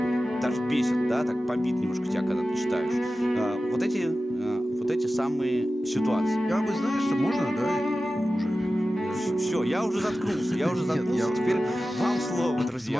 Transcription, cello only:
Already playing: B3
0.12 B3
0.23 A3
0.50 B3
1.55 F#3
2.05 G3 A3
2.34 A3
2.91 B3
3.19 B3
5.95 A3
6.75 C#4
7.31 D4
7.58 D4
8.13 F#3
8.96 A3
9.25 F#3
10.38 F#3
11.17 A3
11.72 B3
11.97 B3

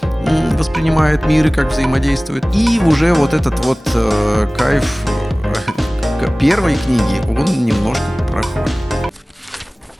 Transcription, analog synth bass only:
0.03 A#1
0.27 F1
0.51 F1
0.88 F1
1.23 F1
1.60 F1
1.71 F1
2.08 F1
2.43 A#1
2.80 A#1
3.15 A#1
3.52 A#1
3.87 A#1
4.11 G#1
4.35 G#1
4.72 G#1
5.07 G#1
5.44 G#2
5.79 G#1
6.03 A#1
6.27 A#1
6.64 A#1
6.99 A#1
7.36 A#1
7.71 A#1
7.95 F1
8.19 F1
8.56 F1
8.91 F1

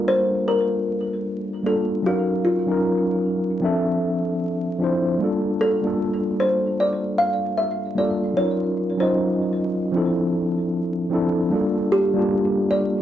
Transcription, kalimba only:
Already playing: F4
0.08 C5
0.48 A#4
1.66 A4
2.06 F#4
2.45 F4
5.61 A4
6.40 C5
6.80 D5
7.18 F5
7.58 E5
7.98 D5
8.37 C#5
9.00 C5
11.92 G4
12.71 D5

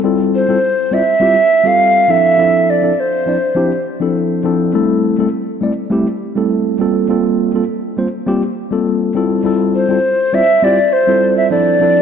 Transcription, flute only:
0.35 C5
0.94 E5
1.67 F5
2.11 E5
2.70 D5
3.00 C5
9.75 C5
10.34 E5
10.64 D5
10.93 C5
11.37 E5
11.51 D5

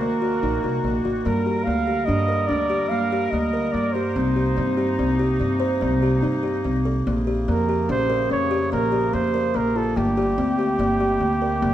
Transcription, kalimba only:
0.01 A#3
0.22 F#4
0.43 D#4
0.64 F#4
0.84 A#3
1.05 F#4
1.25 A#3
1.46 G4
1.67 A#3
1.87 G4
2.08 D4
2.28 A#4
2.49 D4
2.70 G4
2.91 A#3
3.12 G4
3.33 A#3
3.53 A#4
3.74 A#3
3.95 G4
4.16 C4
4.36 G4
4.57 C4
4.77 G4
4.99 C4
5.19 G4
5.40 C4
5.60 C5
5.81 C4
6.03 G4
6.22 D#4
6.43 G4
6.64 C4
6.85 A4
7.07 A#3
7.27 G4
7.48 A#3
7.69 G4
7.89 C#4
8.10 A#4
8.30 C#4
8.51 G4
8.72 A#3
8.92 G4
9.13 A#3
9.34 A#4
9.54 A#3
9.76 F4
9.96 A#3
10.17 G4
10.38 C4
10.59 G4
10.80 A#3
11.00 G4
11.21 A#3
11.42 A#4
11.62 A#3

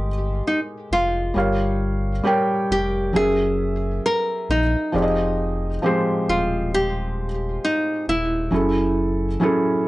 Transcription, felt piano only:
Already playing: G#3 D#4 G4 A#4 D#5
1.34 G3 G4 A#4 C#5 F5
2.23 G3 G4 A#4 C#5 G5
3.13 F#3 C#4 G#4 A#4 E5
4.92 F3 C4 G4 G#4 D5
5.02 D#5
5.82 F3 G#3 C4 G4 C5
8.51 F#3 C#4 E4 G#4 A4
9.40 F#3 C#4 E4 G#4 A4

